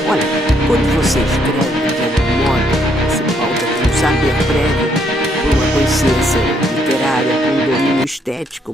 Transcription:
Already playing: cello D#4, ambient pad G4 C5 A#5 D#6, vibraphone A#4
0.07 overdriven electric guitar C3 G3 A#3 D#4
0.21 overdriven electric guitar C3 G3 A#3 D#4, vibraphone A#4, ride
0.35 overdriven electric guitar C2 G2 C3 G3 A#3 D#4
0.49 fingered electric bass C1, overdriven electric guitar C2 G2 C3 G3 A#3 D#4, cello D4, kick, ride
0.90 overdriven electric guitar C3 G3 A#3 D#4
1.04 overdriven electric guitar C2 G2 C3 G3 A#3 D#4, cello C4, vibraphone C5, snare, ride
1.32 overdriven electric guitar C3 G3 A#3 D#4, vibraphone A#4
1.46 muted overdriven electric guitar stroke
1.60 cello D#4, snare, ride
1.74 overdriven electric guitar C3 G3 A#3 D#4
1.88 overdriven electric guitar C3 G3 A#3 D#4, vibraphone A#4, ride
2.02 overdriven electric guitar C2 G2 C3 G3 A#3 D#4
2.15 fingered electric bass C1, overdriven electric guitar D#2 A#2 D#3 G3 A#3 D#4, cello F4, ambient pad G4 D#5, vibraphone A#4, kick, ride
2.57 overdriven electric guitar D#3 G3 A#3 D#4
2.71 overdriven electric guitar D#2 A#2 D#3 G3 A#3 D#4, cello D#4, vibraphone C5, snare, ride
2.99 overdriven electric guitar D#3 G3 A#3 D#4, vibraphone A#4
3.14 muted overdriven electric guitar stroke
3.27 cello F4, snare, ride
3.41 overdriven electric guitar D#3 G3 A#3 D#4
3.56 overdriven electric guitar D#3 G3 A#3 D#4, vibraphone A#4, ride
3.70 overdriven electric guitar D#2 A#2 D#3 G3 A#3 D#4
3.83 fingered electric bass C1, overdriven electric guitar D#2 A#2 D#3 G3 A#3 D#4, cello G4, vibraphone A#4, kick, ride
4.25 overdriven electric guitar D#3 G3 A#3 D#4
4.39 overdriven electric guitar D#2 A#2 D#3 G3 A#3 D#4, cello A#4, vibraphone C5, snare, ride
4.67 overdriven electric guitar D#3 G3 A#3 D#4, vibraphone A#4
4.82 muted overdriven electric guitar stroke
4.95 cello G4, snare, ride
5.09 overdriven electric guitar D#3 G3 A#3 D#4
5.23 overdriven electric guitar D#3 G3 A#3 D#4, vibraphone A#4, ride
5.37 overdriven electric guitar D#2 A#2 D#3 G3 A#3 D#4
5.50 fingered electric bass C1, overdriven electric guitar C2 G2 C3 G3 A#3 D#4, cello D#4, vibraphone A#4, ambient pad C5, kick, crash
5.93 overdriven electric guitar C3 G3 A#3 D#4
6.07 overdriven electric guitar C2 G2 C3 G3 A#3 D#4, cello F4, vibraphone C5, snare, ride
6.34 overdriven electric guitar C3 G3 A#3 D#4, vibraphone A#4
6.49 muted overdriven electric guitar stroke
6.62 cello D#4, snare, ride
6.76 overdriven electric guitar C3 G3 A#3 D#4
6.91 overdriven electric guitar C3 G3 A#3 D#4, vibraphone A#4, ride
7.05 overdriven electric guitar C2 G2 C3 G3 A#3 D#4
7.17 overdriven electric guitar C2 G2 C3 G3 A#3 D#4, cello D#4, vibraphone A#4
7.60 overdriven electric guitar C3 G3 A#3 D#4
7.74 overdriven electric guitar C2 G2 C3 G3 A#3 D#4, cello F4, vibraphone C5

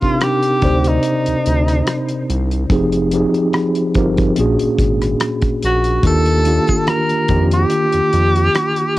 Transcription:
Already playing: tine electric piano C3 C4 D4 D#4 G4 A#4, tenor saxophone F4
0.01 kick, closed hi-hat
0.21 tenor saxophone G4, cross-stick, closed hi-hat
0.42 closed hi-hat
0.62 analog synth bass D2, tine electric piano C3 C4 D#4 C5 D5, kick, closed hi-hat
0.84 tenor saxophone D#4, closed hi-hat
1.03 closed hi-hat
1.26 analog synth bass D2, closed hi-hat
1.46 analog synth bass D2, closed hi-hat
1.68 cross-stick, closed hi-hat
1.87 cross-stick, closed hi-hat
2.08 closed hi-hat
2.30 analog synth bass C2, closed hi-hat
2.51 closed hi-hat
2.70 analog synth bass F1, tine electric piano F3 C4 D#4 G4 G#4, kick, closed hi-hat
2.92 closed hi-hat
3.11 tine electric piano F3 C4 D#4 G4 G#4, closed hi-hat
3.34 closed hi-hat
3.53 cross-stick, closed hi-hat
3.75 closed hi-hat
3.95 analog synth bass G1, tine electric piano F3 C4 D#4 G4 A#4, kick, closed hi-hat
4.17 kick, closed hi-hat
4.36 analog synth bass A#1, tine electric piano A#2 A#3 C#4 D4 F#4 G#4, closed hi-hat
4.59 analog synth bass G#1, closed hi-hat
4.79 analog synth bass G#1, kick, closed hi-hat
5.02 cross-stick, closed hi-hat
5.20 cross-stick, closed hi-hat
5.42 kick, closed hi-hat
5.63 analog synth bass A#1, tenor saxophone F#4, closed hi-hat
5.84 closed hi-hat
6.03 analog synth bass D#2, tine electric piano D#3 A#3 D4 F4 G4, tenor saxophone A4, kick, closed hi-hat
6.26 closed hi-hat
6.45 tine electric piano D#3 A#3 D4 F4 G4, closed hi-hat
6.68 kick, closed hi-hat
6.87 tenor saxophone A#4, cross-stick, closed hi-hat
7.09 closed hi-hat
7.28 analog synth bass F2, tine electric piano D#3 A#3 D4 F4 G4, kick, closed hi-hat
7.51 tenor saxophone G4, closed hi-hat
7.70 closed hi-hat
7.93 analog synth bass F2, closed hi-hat
8.13 analog synth bass F2, closed hi-hat
8.36 closed hi-hat
8.55 cross-stick, closed hi-hat
8.76 closed hi-hat

